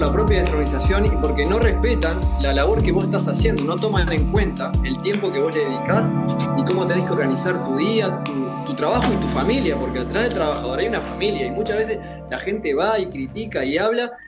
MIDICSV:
0, 0, Header, 1, 5, 480
1, 0, Start_track
1, 0, Tempo, 779221
1, 1720, Time_signature, 4, 2, 24, 8
1, 8521, End_track
2, 0, Start_track
2, 0, Title_t, "Ambient pad"
2, 0, Program_c, 0, 92
2, 0, Note_on_c, 0, 62, 78
2, 0, Note_on_c, 0, 77, 76
2, 0, Note_on_c, 0, 82, 74
2, 0, Note_on_c, 0, 87, 87
2, 1695, Note_off_c, 0, 62, 0
2, 1695, Note_off_c, 0, 77, 0
2, 1695, Note_off_c, 0, 82, 0
2, 1695, Note_off_c, 0, 87, 0
2, 1722, Note_on_c, 0, 61, 71
2, 1722, Note_on_c, 0, 76, 76
2, 1722, Note_on_c, 0, 81, 74
2, 1722, Note_on_c, 0, 86, 84
2, 1723, Note_on_c, 0, 59, 76
2, 5536, Note_off_c, 0, 61, 0
2, 5537, Note_off_c, 0, 59, 0
2, 5537, Note_off_c, 0, 76, 0
2, 5537, Note_off_c, 0, 81, 0
2, 5537, Note_off_c, 0, 86, 0
2, 5560, Note_on_c, 0, 72, 71
2, 5560, Note_on_c, 0, 77, 86
2, 5561, Note_on_c, 0, 51, 72
2, 5561, Note_on_c, 0, 70, 70
2, 5561, Note_on_c, 0, 74, 70
2, 7948, Note_off_c, 0, 72, 0
2, 7948, Note_off_c, 0, 77, 0
2, 7949, Note_off_c, 0, 51, 0
2, 7949, Note_off_c, 0, 70, 0
2, 7949, Note_off_c, 0, 74, 0
2, 8521, End_track
3, 0, Start_track
3, 0, Title_t, "Tine electric piano"
3, 0, Program_c, 1, 4
3, 0, Control_c, 1, 64, 127
3, 0, Note_on_c, 1, 51, 77
3, 0, Note_on_c, 1, 55, 71
3, 0, Note_on_c, 1, 58, 68
3, 0, Note_on_c, 1, 62, 73
3, 0, Note_on_c, 1, 65, 66
3, 0, Note_on_c, 1, 67, 83
3, 1683, Note_off_c, 1, 51, 0
3, 1690, Note_off_c, 1, 55, 0
3, 1696, Note_on_c, 1, 50, 73
3, 1697, Note_off_c, 1, 58, 0
3, 1704, Note_off_c, 1, 62, 0
3, 1711, Note_on_c, 1, 54, 73
3, 1725, Note_on_c, 1, 57, 67
3, 1729, Control_c, 1, 64, 0
3, 1732, Note_off_c, 1, 65, 0
3, 1732, Note_off_c, 1, 67, 0
3, 1740, Note_on_c, 1, 61, 67
3, 1754, Note_on_c, 1, 64, 84
3, 1841, Control_c, 1, 64, 127
3, 3604, Note_off_c, 1, 50, 0
3, 3611, Note_off_c, 1, 54, 0
3, 3617, Note_on_c, 1, 49, 60
3, 3618, Note_off_c, 1, 57, 0
3, 3625, Note_off_c, 1, 61, 0
3, 3632, Note_off_c, 1, 64, 0
3, 3632, Note_on_c, 1, 54, 65
3, 3646, Note_on_c, 1, 57, 68
3, 3657, Note_on_c, 1, 50, 78
3, 3660, Note_on_c, 1, 61, 65
3, 3672, Note_off_c, 1, 49, 0
3, 3675, Note_on_c, 1, 64, 80
3, 5507, Note_on_c, 1, 36, 73
3, 5531, Note_off_c, 1, 54, 0
3, 5531, Note_on_c, 1, 51, 69
3, 5539, Note_off_c, 1, 57, 0
3, 5544, Note_off_c, 1, 50, 0
3, 5546, Note_off_c, 1, 61, 0
3, 5553, Note_off_c, 1, 64, 0
3, 5554, Note_on_c, 1, 55, 69
3, 5568, Control_c, 1, 64, 0
3, 5577, Note_on_c, 1, 58, 68
3, 5600, Note_on_c, 1, 62, 66
3, 5624, Note_on_c, 1, 65, 81
3, 5692, Control_c, 1, 64, 127
3, 7988, Note_off_c, 1, 36, 0
3, 8012, Note_off_c, 1, 51, 0
3, 8035, Note_off_c, 1, 55, 0
3, 8058, Note_off_c, 1, 58, 0
3, 8082, Note_off_c, 1, 62, 0
3, 8105, Note_off_c, 1, 65, 0
3, 8521, End_track
4, 0, Start_track
4, 0, Title_t, "808-style bass"
4, 0, Program_c, 2, 38
4, 0, Note_on_c, 2, 36, 105
4, 156, Note_off_c, 2, 36, 0
4, 171, Note_on_c, 2, 36, 102
4, 507, Note_off_c, 2, 36, 0
4, 521, Note_on_c, 2, 36, 97
4, 982, Note_off_c, 2, 36, 0
4, 1002, Note_on_c, 2, 36, 109
4, 1356, Note_off_c, 2, 36, 0
4, 1372, Note_on_c, 2, 36, 97
4, 1707, Note_off_c, 2, 36, 0
4, 8521, End_track
5, 0, Start_track
5, 0, Title_t, "Drums"
5, 40, Note_on_c, 9, 42, 59
5, 101, Note_off_c, 9, 42, 0
5, 170, Note_on_c, 9, 42, 43
5, 171, Note_on_c, 9, 36, 91
5, 232, Note_off_c, 9, 36, 0
5, 232, Note_off_c, 9, 42, 0
5, 279, Note_on_c, 9, 42, 62
5, 288, Note_on_c, 9, 26, 104
5, 341, Note_off_c, 9, 42, 0
5, 350, Note_off_c, 9, 26, 0
5, 409, Note_on_c, 9, 42, 47
5, 470, Note_off_c, 9, 42, 0
5, 521, Note_on_c, 9, 36, 92
5, 521, Note_on_c, 9, 42, 77
5, 582, Note_off_c, 9, 36, 0
5, 583, Note_off_c, 9, 42, 0
5, 652, Note_on_c, 9, 36, 91
5, 654, Note_on_c, 9, 42, 50
5, 713, Note_off_c, 9, 36, 0
5, 715, Note_off_c, 9, 42, 0
5, 765, Note_on_c, 9, 42, 55
5, 826, Note_off_c, 9, 42, 0
5, 894, Note_on_c, 9, 42, 40
5, 955, Note_off_c, 9, 42, 0
5, 999, Note_on_c, 9, 42, 80
5, 1001, Note_on_c, 9, 36, 88
5, 1061, Note_off_c, 9, 42, 0
5, 1063, Note_off_c, 9, 36, 0
5, 1242, Note_on_c, 9, 42, 82
5, 1249, Note_on_c, 9, 26, 117
5, 1304, Note_off_c, 9, 42, 0
5, 1311, Note_off_c, 9, 26, 0
5, 1368, Note_on_c, 9, 42, 57
5, 1372, Note_on_c, 9, 36, 78
5, 1430, Note_off_c, 9, 42, 0
5, 1433, Note_off_c, 9, 36, 0
5, 1483, Note_on_c, 9, 42, 65
5, 1545, Note_off_c, 9, 42, 0
5, 1722, Note_on_c, 9, 36, 117
5, 1722, Note_on_c, 9, 42, 69
5, 1783, Note_off_c, 9, 36, 0
5, 1784, Note_off_c, 9, 42, 0
5, 1852, Note_on_c, 9, 42, 44
5, 1913, Note_off_c, 9, 42, 0
5, 1959, Note_on_c, 9, 42, 65
5, 2021, Note_off_c, 9, 42, 0
5, 2090, Note_on_c, 9, 42, 44
5, 2091, Note_on_c, 9, 36, 90
5, 2151, Note_off_c, 9, 42, 0
5, 2152, Note_off_c, 9, 36, 0
5, 2200, Note_on_c, 9, 42, 59
5, 2209, Note_on_c, 9, 26, 111
5, 2261, Note_off_c, 9, 42, 0
5, 2270, Note_off_c, 9, 26, 0
5, 2328, Note_on_c, 9, 42, 44
5, 2390, Note_off_c, 9, 42, 0
5, 2441, Note_on_c, 9, 36, 88
5, 2441, Note_on_c, 9, 42, 69
5, 2502, Note_off_c, 9, 36, 0
5, 2502, Note_off_c, 9, 42, 0
5, 2572, Note_on_c, 9, 36, 92
5, 2573, Note_on_c, 9, 42, 52
5, 2633, Note_off_c, 9, 36, 0
5, 2635, Note_off_c, 9, 42, 0
5, 2682, Note_on_c, 9, 36, 77
5, 2684, Note_on_c, 9, 42, 57
5, 2743, Note_off_c, 9, 36, 0
5, 2745, Note_off_c, 9, 42, 0
5, 2812, Note_on_c, 9, 42, 41
5, 2874, Note_off_c, 9, 42, 0
5, 2918, Note_on_c, 9, 42, 79
5, 2921, Note_on_c, 9, 36, 86
5, 2980, Note_off_c, 9, 42, 0
5, 2982, Note_off_c, 9, 36, 0
5, 3161, Note_on_c, 9, 42, 76
5, 3168, Note_on_c, 9, 26, 117
5, 3223, Note_off_c, 9, 42, 0
5, 3230, Note_off_c, 9, 26, 0
5, 3287, Note_on_c, 9, 42, 52
5, 3349, Note_off_c, 9, 42, 0
5, 3402, Note_on_c, 9, 42, 62
5, 3463, Note_off_c, 9, 42, 0
5, 4130, Note_on_c, 9, 26, 103
5, 4191, Note_off_c, 9, 26, 0
5, 5088, Note_on_c, 9, 26, 119
5, 5150, Note_off_c, 9, 26, 0
5, 5562, Note_on_c, 9, 39, 81
5, 5570, Note_on_c, 9, 38, 88
5, 5623, Note_off_c, 9, 39, 0
5, 5631, Note_off_c, 9, 38, 0
5, 8521, End_track
0, 0, End_of_file